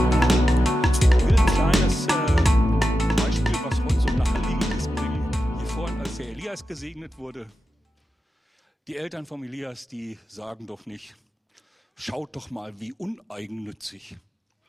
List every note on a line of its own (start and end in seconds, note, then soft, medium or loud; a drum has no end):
0.00 0.47 B1 loud
0.00 2.42 D3 medium
0.00 2.42 F#3 medium
0.00 0.65 A3 medium
0.00 2.42 B3 medium
0.00 1.65 D4 medium
0.12 2.02 A4 medium
0.12 closed hi-hat soft
0.22 cross-stick medium
0.30 snare loud
0.30 closed hi-hat medium
0.48 0.65 B1 medium
0.48 cross-stick medium
0.48 closed hi-hat soft
0.66 1.37 A3 medium
0.66 closed hi-hat medium
0.84 kick medium
0.84 cross-stick medium
0.94 shaker medium
1.01 1.18 B1 loud
1.01 kick loud
1.01 closed hi-hat medium
1.12 cross-stick medium
1.19 1.91 F#1 medium
1.19 closed hi-hat soft
1.30 kick loud
1.37 1.55 A3 medium
1.37 closed hi-hat medium
1.48 cross-stick medium
1.48 shaker soft
1.55 2.45 A3 medium
1.55 closed hi-hat soft
1.74 cross-stick medium
1.74 snare loud
1.74 closed hi-hat medium
1.92 closed hi-hat soft
2.09 4.52 D4 medium
2.09 cross-stick medium
2.09 closed hi-hat medium
2.28 2.44 E2 medium
2.28 kick medium
2.28 closed hi-hat soft
2.38 cross-stick medium
2.45 3.34 A1 medium
2.45 8.16 C3 medium
2.45 2.81 A3 medium
2.45 8.16 A3 medium
2.45 8.16 B3 medium
2.45 kick loud
2.45 cross-stick medium
2.45 closed hi-hat medium
2.81 3.53 A3 medium
2.81 cross-stick medium
2.81 closed hi-hat medium
3.00 4.90 A4 medium
3.00 closed hi-hat soft
3.10 cross-stick medium
3.18 snare loud
3.18 closed hi-hat medium
3.36 3.52 A1 medium
3.36 closed hi-hat soft
3.46 cross-stick medium
3.53 4.25 A3 medium
3.53 closed hi-hat medium
3.71 kick medium
3.71 cross-stick medium
3.89 4.06 A1 loud
3.89 kick loud
3.89 closed hi-hat medium
4.07 4.78 E1 medium
4.07 cross-stick medium
4.18 kick loud
4.25 4.43 A3 medium
4.25 closed hi-hat medium
4.36 cross-stick soft
4.43 5.33 A3 medium
4.43 closed hi-hat soft
4.61 snare loud
4.61 closed hi-hat medium
4.71 cross-stick medium
4.79 5.32 D2 loud
4.79 closed hi-hat soft
4.97 7.40 D4 medium
4.97 cross-stick soft
4.97 closed hi-hat medium
5.15 kick medium
5.33 6.22 A1 medium
5.33 5.69 A3 medium
5.33 kick loud
5.33 closed hi-hat medium
5.69 6.41 A3 medium
5.69 closed hi-hat medium
5.87 7.77 A4 medium
5.87 closed hi-hat soft
6.05 snare loud
6.05 closed hi-hat medium
6.23 6.40 A1 medium
6.23 closed hi-hat soft
6.41 7.12 A3 medium
6.41 closed hi-hat medium
6.59 kick medium
6.77 6.94 A1 medium
6.77 kick loud
6.77 closed hi-hat medium
6.95 7.66 E1 medium
7.05 kick loud
7.13 7.30 A3 medium
7.13 closed hi-hat medium
7.31 10.19 A3 medium
7.31 closed hi-hat soft
7.49 snare loud
7.49 closed hi-hat medium
7.67 8.20 D2 medium
7.67 closed hi-hat soft
7.85 10.45 C4 medium
7.85 closed hi-hat medium
8.03 kick medium